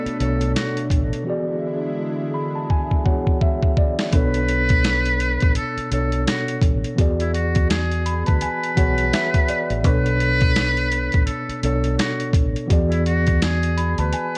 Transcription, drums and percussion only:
0.06 closed hi-hat medium
0.20 closed hi-hat medium
0.41 closed hi-hat medium
0.56 snare loud
0.56 closed hi-hat loud
0.77 closed hi-hat medium
0.90 kick medium
0.90 closed hi-hat medium
1.13 closed hi-hat medium
2.70 kick medium
2.91 kick medium
3.06 kick medium
3.27 kick medium
3.41 kick medium
3.63 kick medium
3.77 kick loud
3.99 snare loud
4.13 kick loud
4.13 closed hi-hat medium
4.34 closed hi-hat medium
4.48 closed hi-hat medium
4.69 kick medium
4.69 closed hi-hat medium
4.84 snare loud
4.84 closed hi-hat medium
5.05 closed hi-hat medium
5.20 closed hi-hat medium
5.40 kick loud
5.40 closed hi-hat medium
5.55 closed hi-hat medium
5.78 closed hi-hat medium
5.92 closed hi-hat medium
6.12 closed hi-hat medium
6.27 snare loud
6.27 closed hi-hat loud
6.48 closed hi-hat medium
6.62 kick loud
6.62 closed hi-hat medium
6.84 closed hi-hat medium
6.98 kick loud
6.98 closed hi-hat medium
7.20 closed hi-hat medium
7.34 closed hi-hat medium
7.55 kick medium
7.55 closed hi-hat medium
7.70 snare loud
7.70 closed hi-hat medium
7.92 closed hi-hat medium
8.06 closed hi-hat medium
8.26 kick medium
8.26 closed hi-hat medium
8.41 closed hi-hat medium
8.64 closed hi-hat medium
8.77 kick loud
8.77 closed hi-hat medium
8.98 closed hi-hat medium
9.13 snare loud
9.13 closed hi-hat loud
9.34 kick loud
9.34 closed hi-hat medium
9.48 closed hi-hat medium
9.70 closed hi-hat medium
9.84 kick loud
9.84 closed hi-hat loud
10.06 closed hi-hat medium
10.20 closed hi-hat medium
10.41 kick medium
10.41 closed hi-hat medium
10.56 snare loud
10.56 closed hi-hat loud
10.77 closed hi-hat medium
10.92 closed hi-hat medium
11.12 kick loud
11.12 closed hi-hat medium
11.27 closed hi-hat medium
11.50 closed hi-hat medium
11.63 closed hi-hat medium
11.84 closed hi-hat medium
11.99 snare loud
11.99 closed hi-hat loud
12.20 closed hi-hat medium
12.33 kick loud
12.33 closed hi-hat medium
12.56 closed hi-hat medium
12.70 kick loud
12.70 closed hi-hat medium
12.92 closed hi-hat medium
13.06 closed hi-hat medium
13.27 kick medium
13.27 closed hi-hat medium
13.42 snare loud
13.42 closed hi-hat medium
13.63 closed hi-hat medium
13.78 closed hi-hat medium
13.98 closed hi-hat medium
14.12 closed hi-hat medium

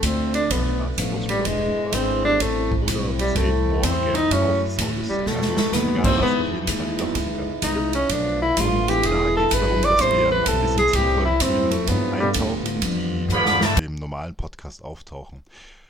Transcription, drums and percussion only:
0.03 kick soft
0.03 hi-hat pedal medium
0.03 ride medium
0.34 ride soft
0.50 kick soft
0.50 ride medium
0.98 kick soft
0.98 hi-hat pedal medium
0.98 ride medium
1.29 ride medium
1.45 kick soft
1.45 ride medium
1.93 kick soft
1.93 hi-hat pedal medium
1.93 ride medium
2.40 kick soft
2.40 ride medium
2.72 kick medium
2.88 kick soft
2.88 hi-hat pedal medium
2.88 ride medium
3.19 ride soft
3.36 kick soft
3.36 ride medium
3.83 kick soft
3.83 hi-hat pedal medium
3.83 ride medium
4.15 ride soft
4.31 kick soft
4.31 ride medium
4.78 kick soft
4.78 hi-hat pedal medium
4.78 ride medium
5.26 snare medium
5.42 snare medium
5.57 snare medium
5.73 snare medium
5.73 hi-hat pedal medium
6.04 kick medium
6.04 crash medium
6.20 kick soft
6.67 kick soft
6.67 hi-hat pedal medium
6.67 ride medium
6.99 ride soft
7.15 kick soft
7.15 ride medium
7.62 kick soft
7.62 hi-hat pedal medium
7.62 ride medium
7.93 ride soft
8.09 kick soft
8.09 ride medium
8.57 kick soft
8.57 hi-hat pedal medium
8.57 ride medium
8.88 ride medium
9.03 kick soft
9.03 ride medium
9.51 kick soft
9.51 hi-hat pedal medium
9.51 ride medium
9.83 ride medium
9.99 kick soft
9.99 ride medium
10.46 kick soft
10.46 hi-hat pedal medium
10.46 ride medium
10.78 ride soft
10.93 kick soft
10.93 ride medium
11.40 kick soft
11.40 hi-hat pedal medium
11.40 ride medium
11.71 ride soft
11.87 kick soft
11.87 ride medium
12.34 kick soft
12.34 hi-hat pedal medium
12.34 ride medium
12.66 ride soft
12.82 kick soft
12.82 ride medium
13.30 hi-hat pedal medium
13.46 snare medium
13.61 snare medium

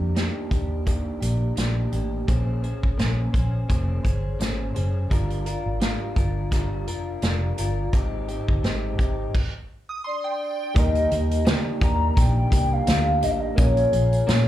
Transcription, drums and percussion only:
0.16 snare medium
0.16 closed hi-hat medium
0.51 kick medium
0.51 closed hi-hat medium
0.87 kick medium
0.87 closed hi-hat medium
1.22 closed hi-hat medium
1.57 snare medium
1.57 closed hi-hat loud
1.92 closed hi-hat medium
2.28 kick loud
2.28 closed hi-hat medium
2.64 closed hi-hat medium
2.83 kick medium
2.99 snare loud
2.99 closed hi-hat medium
3.34 kick medium
3.34 closed hi-hat medium
3.70 kick medium
3.70 closed hi-hat medium
4.05 kick medium
4.05 closed hi-hat medium
4.40 snare loud
4.40 closed hi-hat loud
4.76 closed hi-hat medium
5.11 kick medium
5.11 closed hi-hat medium
5.30 closed hi-hat medium
5.46 closed hi-hat medium
5.81 snare medium
5.81 closed hi-hat medium
6.16 kick medium
6.16 closed hi-hat medium
6.52 kick medium
6.52 snare soft
6.52 closed hi-hat medium
6.88 closed hi-hat medium
7.22 snare loud
7.22 closed hi-hat medium
7.58 closed hi-hat medium
7.93 kick loud
7.93 closed hi-hat medium
8.28 closed hi-hat medium
8.48 kick medium
8.64 snare medium
8.64 closed hi-hat medium
8.99 kick medium
8.99 closed hi-hat medium
9.35 kick loud
9.35 crash medium
10.76 kick loud
10.76 closed hi-hat medium
10.95 closed hi-hat medium
11.11 closed hi-hat medium
11.31 closed hi-hat medium
11.46 snare loud
11.46 closed hi-hat medium
11.81 kick loud
11.81 closed hi-hat medium
12.17 kick loud
12.17 snare soft
12.17 closed hi-hat loud
12.52 kick loud
12.52 closed hi-hat medium
12.87 snare loud
12.87 closed hi-hat loud
13.22 closed hi-hat medium
13.58 kick loud
13.58 closed hi-hat medium
13.77 closed hi-hat medium
13.93 closed hi-hat medium
14.13 closed hi-hat medium
14.28 snare loud
14.28 closed hi-hat medium

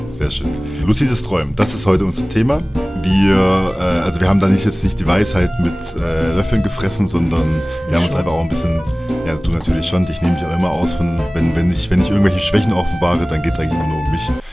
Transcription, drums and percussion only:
0.21 kick medium
0.21 closed hi-hat medium
0.44 kick loud
0.44 snare loud
0.44 closed hi-hat medium
0.63 closed hi-hat soft
0.79 kick medium
0.79 closed hi-hat medium
1.02 snare loud
1.02 closed hi-hat medium
1.37 closed hi-hat medium
1.60 snare loud
1.60 closed hi-hat loud
1.95 kick medium
1.95 closed hi-hat medium
2.07 snare soft
2.17 snare loud
2.17 closed hi-hat medium
2.52 kick medium
2.52 closed hi-hat medium
2.75 kick loud
2.75 snare loud
2.75 closed hi-hat medium
3.10 kick medium
3.10 closed hi-hat medium
3.33 snare loud
3.33 closed hi-hat medium
3.68 closed hi-hat medium
3.80 closed hi-hat medium
3.91 snare loud
3.91 closed hi-hat loud
4.26 kick medium
4.26 closed hi-hat medium
4.38 snare soft
4.48 snare loud
4.48 closed hi-hat medium
4.83 kick medium
4.83 closed hi-hat medium
5.06 kick loud
5.06 snare loud
5.06 closed hi-hat medium
5.41 kick loud
5.41 closed hi-hat medium
5.63 snare loud
5.63 closed hi-hat medium
5.98 kick medium
5.98 closed hi-hat medium
6.10 closed hi-hat medium
6.21 snare loud
6.21 closed hi-hat loud
6.56 kick loud
6.56 closed hi-hat medium
7.14 snare loud
7.25 snare loud
7.36 kick loud
7.36 snare loud
7.36 crash loud
7.71 closed hi-hat medium
7.94 snare loud
7.94 closed hi-hat medium
8.28 closed hi-hat medium
8.51 snare loud
8.51 closed hi-hat loud
8.86 kick medium
8.86 closed hi-hat medium
8.99 snare soft
9.08 snare loud
9.08 closed hi-hat medium
9.44 kick loud
9.44 closed hi-hat medium
9.67 kick loud
9.67 snare loud
9.67 closed hi-hat medium
10.02 closed hi-hat medium
10.25 snare loud
10.25 closed hi-hat medium
10.60 closed hi-hat medium
10.72 closed hi-hat medium
10.83 snare loud
10.83 closed hi-hat loud
11.18 kick loud
11.18 closed hi-hat medium
11.40 snare loud
11.40 closed hi-hat medium
11.75 kick medium
11.75 closed hi-hat medium
11.97 kick loud
11.97 snare loud
11.97 closed hi-hat loud
12.33 closed hi-hat medium
12.56 snare loud
12.56 closed hi-hat medium
12.90 closed hi-hat medium
13.13 snare loud
13.13 closed hi-hat loud
13.48 kick medium
13.48 closed hi-hat medium
13.61 snare soft
13.70 snare loud
13.70 closed hi-hat medium
14.05 kick medium
14.05 closed hi-hat medium
14.28 kick loud
14.28 snare loud
14.28 closed hi-hat loud

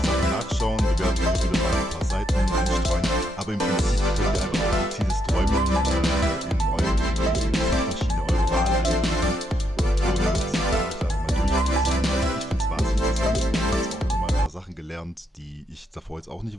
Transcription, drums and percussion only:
0.04 snare loud
0.04 closed hi-hat medium
0.23 closed hi-hat medium
0.41 closed hi-hat medium
0.51 kick loud
0.60 closed hi-hat medium
0.79 kick loud
0.79 closed hi-hat medium
0.97 closed hi-hat medium
1.16 closed hi-hat medium
1.35 kick medium
1.35 closed hi-hat medium
1.35 open hi-hat medium
1.41 closed hi-hat medium
1.54 snare loud
1.54 closed hi-hat medium
1.73 closed hi-hat medium
1.91 closed hi-hat medium
2.01 kick loud
2.10 closed hi-hat medium
2.29 kick loud
2.29 closed hi-hat medium
2.48 closed hi-hat medium
2.66 closed hi-hat medium
2.85 kick medium
2.85 closed hi-hat medium
2.85 open hi-hat loud
2.91 closed hi-hat medium
3.04 snare loud
3.04 closed hi-hat medium
3.22 closed hi-hat medium
3.41 closed hi-hat medium
3.60 closed hi-hat medium
3.79 kick loud
3.79 closed hi-hat medium
3.79 crash medium
3.98 closed hi-hat medium
4.16 closed hi-hat medium
4.35 kick medium
4.35 closed hi-hat medium
4.35 open hi-hat medium
4.41 closed hi-hat medium
4.54 snare loud
4.54 closed hi-hat medium
4.73 closed hi-hat medium
4.91 closed hi-hat medium
5.01 kick loud
5.10 closed hi-hat medium
5.29 kick loud
5.29 closed hi-hat medium
5.47 closed hi-hat medium
5.66 closed hi-hat medium
5.85 closed hi-hat medium
5.85 open hi-hat medium
5.91 closed hi-hat medium
6.04 snare loud
6.04 closed hi-hat medium
6.22 closed hi-hat medium
6.41 closed hi-hat medium
6.51 kick loud
6.60 closed hi-hat medium
6.79 kick loud
6.79 closed hi-hat medium
6.97 closed hi-hat medium
7.16 closed hi-hat medium
7.35 kick medium
7.35 closed hi-hat medium
7.35 open hi-hat medium
7.41 closed hi-hat medium
7.54 snare loud
7.54 closed hi-hat medium
7.72 closed hi-hat medium
7.91 closed hi-hat medium
8.01 kick loud
8.10 closed hi-hat medium
8.29 kick loud
8.29 closed hi-hat medium
8.47 closed hi-hat medium
8.66 closed hi-hat medium
8.85 closed hi-hat medium
8.85 open hi-hat medium
8.91 closed hi-hat medium
9.04 snare loud
9.04 closed hi-hat medium
9.22 closed hi-hat medium
9.41 closed hi-hat medium
9.51 kick loud
9.60 closed hi-hat medium
9.79 kick loud
9.79 closed hi-hat medium
9.97 closed hi-hat medium
10.16 closed hi-hat medium
10.35 kick medium
10.35 closed hi-hat medium
10.35 open hi-hat medium
10.41 closed hi-hat medium
10.54 snare loud
10.54 closed hi-hat medium
10.73 closed hi-hat medium
10.91 closed hi-hat medium
11.01 kick loud
11.10 closed hi-hat medium
11.29 kick loud
11.29 closed hi-hat medium
11.48 closed hi-hat medium
11.66 closed hi-hat medium
11.85 closed hi-hat medium
11.85 open hi-hat loud
11.91 closed hi-hat medium
12.04 snare loud
12.04 closed hi-hat medium
12.23 closed hi-hat medium
12.41 closed hi-hat medium
12.51 kick loud
12.60 closed hi-hat medium
12.79 kick loud
12.79 closed hi-hat medium
12.98 closed hi-hat medium
13.16 closed hi-hat medium
13.35 kick medium
13.35 closed hi-hat medium
13.35 open hi-hat loud
13.41 closed hi-hat medium
13.54 snare loud
13.54 closed hi-hat medium
13.73 closed hi-hat medium
13.91 closed hi-hat medium
14.01 kick loud
14.10 closed hi-hat medium
14.29 kick loud
14.29 closed hi-hat medium

